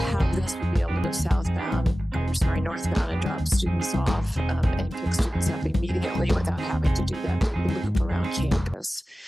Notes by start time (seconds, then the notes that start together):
Already playing: F3 C4 D#4 F4 A#4 F5
0.05 E1, muted clean electric guitar stroke, floor tom
0.18 F1 C4 D#4 G#4, kick, crash, low conga
0.32 muted clean electric guitar stroke, high conga
0.45 C4 D#4 G#4
0.60 F2 C4 D#4 G#4, closed hi-hat
0.74 muted clean electric guitar stroke, muted fingered electric bass stroke, kick, closed hi-hat, muted conga
0.88 F2 C4 D#4 G#4
1.03 C4 D#4 G#4, muted conga, high conga, low conga
1.18 D#2, muted clean electric guitar stroke, closed hi-hat
1.31 muted fingered electric bass stroke, muted clean electric guitar stroke, kick, closed hi-hat, high conga
1.45 F2 C4 D#4 G#4
1.58 C4 D#4 G#4
1.72 A#1, muted clean electric guitar stroke, closed hi-hat, high conga
1.86 G#1, muted clean electric guitar stroke, kick, closed hi-hat, muted conga, high conga
2.00 muted clean electric guitar stroke
2.12 E1 C4 D#4 G#4, muted conga, low conga
2.27 muted clean electric guitar stroke, closed hi-hat
2.41 F1 C4 D#4 G#4, kick, closed hi-hat, muted conga, low conga
2.55 muted clean electric guitar stroke, high conga
2.70 C4 D#4 G#4
2.83 F2 C4 D#4 G#4, closed hi-hat
2.96 muted fingered electric bass stroke, muted clean electric guitar stroke, kick, snare, clap, closed hi-hat
3.12 F2 C4 D#4 G#4
3.24 C4 D#4 G#4, snare, high conga, low conga
3.38 D#2, muted clean electric guitar stroke, closed hi-hat
3.51 muted fingered electric bass stroke, muted clean electric guitar stroke, kick, closed hi-hat, muted conga, high conga
3.66 F2 C4 D#4 G#4
3.79 C4 D#4 G#4, muted conga
3.94 C2, muted clean electric guitar stroke, closed hi-hat, high conga
4.07 G#1, muted clean electric guitar stroke, kick, snare, clap, closed hi-hat, muted conga, high conga
4.22 muted clean electric guitar stroke
4.35 E1 C4 D#4 G#4, low conga
4.49 muted clean electric guitar stroke, closed hi-hat
4.63 F1 C4 D#4 G#4, kick, closed hi-hat, muted conga, low conga
4.77 muted clean electric guitar stroke, high conga
4.90 C4 D#4 G#4, open hi-hat, muted conga
5.05 F2 C4 D#4 G#4, closed hi-hat
5.19 muted fingered electric bass stroke, kick, snare, clap, closed hi-hat, muted conga
5.33 F2 C4 D#4 G#4
5.47 C4 D#4 G#4, snare, open hi-hat, high conga, low conga
5.61 D#2, muted clean electric guitar stroke, closed hi-hat
5.74 muted fingered electric bass stroke, muted clean electric guitar stroke, kick, closed hi-hat, muted conga, high conga
5.89 F2 C4 D#4 G#4
6.02 C4 D#4 G#4, open hi-hat, muted conga
6.15 C2, muted clean electric guitar stroke, closed hi-hat, high conga
6.30 F2, muted clean electric guitar stroke, kick, snare, clap, closed hi-hat, muted conga, high conga
6.45 muted clean electric guitar stroke
6.57 C4 D#4 G#4, open hi-hat, low conga
6.71 D#2, muted clean electric guitar stroke, closed hi-hat
6.84 F1 C4 D#4 G#4, kick, closed hi-hat, muted conga, low conga
6.99 muted clean electric guitar stroke, high conga
7.13 C4 D#4 G#4, open hi-hat
7.27 F2 C4 D#4 G#4, closed hi-hat
7.40 muted clean electric guitar stroke, muted fingered electric bass stroke, kick, snare, clap, closed hi-hat, muted conga
7.54 F2 C4 D#4 G#4
7.68 C4 D#4 G#4, open hi-hat, high conga, low conga
7.82 G#2, muted clean electric guitar stroke, closed hi-hat
7.95 muted clean electric guitar stroke, muted fingered electric bass stroke, kick, closed hi-hat, muted conga, high conga
8.09 F2 C4 D#4 G#4
8.23 C4 D#4 G#4, open hi-hat, muted conga
8.37 C2, muted clean electric guitar stroke, closed hi-hat, high conga
8.51 F1, muted clean electric guitar stroke, kick, snare, clap, closed hi-hat, high conga
8.65 muted clean electric guitar stroke